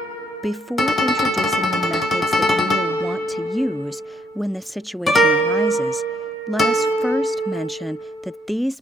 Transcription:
Already playing: F4 A#4
0.78 A4
0.88 A4
0.98 A4
1.08 A4
1.19 A4
1.25 A4
1.38 A4
1.44 A4
1.53 A4
1.63 A4
1.73 A4
1.83 A4
1.93 A4
2.02 A4
2.11 A4
2.22 A4
2.33 A4
2.42 A4
2.49 A4
2.59 A4
2.70 A4
5.06 D5
5.15 A#4
6.59 A4

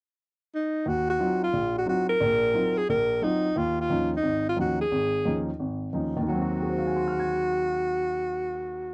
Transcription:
0.55 D#4
0.86 D#2 F#4
1.10 F#4
1.19 F#3 C4 D#4 F4
1.43 F4
1.53 A#1
1.78 F#4
1.86 F#3 C4 D#4 F4 F#4
2.09 A#4
2.20 A#1 A#2
2.54 F#3 C4 D#4 F4
2.77 G#4
2.89 A#1 A#4
3.22 F#3 C4 D#4 F4
3.56 D#2 F4
3.81 F4
3.90 D#2 F3 C#4 D#4
4.16 D#4
4.23 G#1
4.49 F4
4.57 D#2 F3 C#4 D#4 F#4
4.81 G#4
4.91 G#1
5.25 D#2 F3 C#4 D#4
5.59 G#1
5.93 D#2 F3 C#4 D#4
6.17 D#2
6.23 D#3
6.28 F#3 F#4
6.35 C4
6.42 F#4
6.62 G#4
6.70 C5
6.78 F5
6.87 G#5
6.97 C6
7.08 F6
7.20 G#6

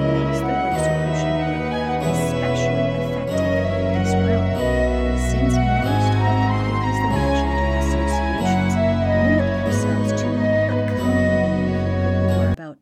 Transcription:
Already playing: C#2 C#3 A#3 E4 A#4 D#5
0.27 E5
0.42 F#5
0.72 D#4 F#4 B4
0.76 D#2 B4 D#5
1.07 E5
1.39 F#5
1.72 G#5
1.88 F#5
2.01 E1 E2 C#4 G#4 B4 E5
3.28 F#1 C#4 F#4 A#4
3.32 F#2 D#5
3.63 E5
3.95 F#5
4.27 E5
4.55 B1 D#4 F#4 B4 D#5
4.59 B2 B3
4.90 E5
5.54 F#5
5.82 G#1 D#4 F#4 C5
5.87 G#2 C4 G#5
6.19 A#5
6.51 C6
6.84 A#5
7.11 C#2 C#3 C#4 E4 C#5
7.15 C#3 G#5
7.47 A#5
8.11 G#5
8.38 F#1 A#3 C#4 E4 A#4
8.42 F#2 F#5
8.74 E5
9.06 D#5
9.38 C#5
9.66 G#3 B3 D#4
9.70 G#1 G#2 B3 D#4 B4
10.02 C#5
10.35 D#5
10.68 B4
10.97 F#2 B3 F#4 B4
11.02 F#1 F#2 D#5
11.67 C#5
12.29 C#4 F#4 A#4
12.33 A#3

